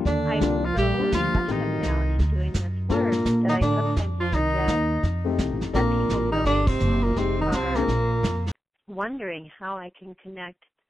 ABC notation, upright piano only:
X:1
M:4/4
L:1/8
Q:"Swing" 1/4=169
K:Bb
V:1 name="Upright piano"
z2 [G,B,DF] z2 [G,B,DG]3 | [A,CEG]4 z4 | [B,DFA]4- [B,DFA] z3 | z4 z [A,CEG]3 |
[CDFA]4- [CDFA] z3 | [_A,CEG] z2 [A,CD_A] z4 |]